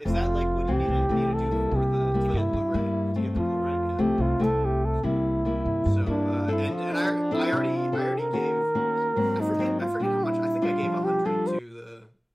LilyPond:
<<
  \new Staff \with { instrumentName = "Flugelhorn" } { \time 4/4 \key f \major \tempo 4 = 145 f'4. g'4. a'4 | g'4. e'2 r8 | f'4. g'8 f'8 a'8 g'8 a'8 | e'2~ e'8 d'4 e'8 |
f'8 d'4 e'4 f'8 g'8 bes'8~ | bes'2~ bes'8 ees'4 f'8 | g'8 e'4 f'4 g'8 a'8 c''8 | }
  \new Staff \with { instrumentName = "Nylon-string guitar" } { \time 4/4 \key f \major << { <a c'>4. <e a c'>4 <e a c'>4 <g bes e'>8~ | <g bes e'>4 <g bes e'>4 r8 <g bes e'>4 <a c'>8~ | <a c'>4. <a c' e'>4 <a c' e'>4. | <g bes e'>4 <g bes e'>4. <g bes e'>4 <c' d' a'>8~ |
<c' d' a'>4 r8 <c' d' a'>4. <c' d' a'>4 | <bes des' ges'>8 r8 <bes des' ges'>4 <ges bes c'>4 <ges bes c'>8 r8 | <g d'>4. <g d' f'>4. <g d' f'>4 | } \\ { f,2 c2 | c2 g,2 | f2 c2 | c2 g,2 |
f2 c2 | ees2 aes,2 | bes,2 f2 | } >> }
  \new Staff \with { instrumentName = "Upright bass" } { \clef bass \time 4/4 \key f \major f,,4. c,8 c,8 c,4. | c,4. g,8 g,8 g,4. | f,4. c,8 c,8 c,4. | c,4. g,8 g,8 g,4. |
r1 | r1 | r1 | }
>>